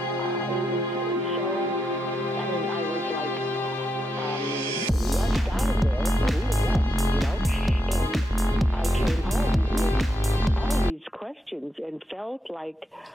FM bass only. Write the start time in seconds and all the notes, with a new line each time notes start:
4.89 F1
5.26 F1
5.49 D#1
5.59 F1
5.73 F1
5.96 F1
6.19 G#1
6.66 F1
6.89 F1
7.22 F1
7.36 D#1
7.45 F1
7.68 F1
8.29 F1
8.52 F1
8.61 F1
8.98 F1
9.22 D#1
9.31 F1
9.45 F1
9.68 F1
9.91 G#1
10.38 F1
10.61 F1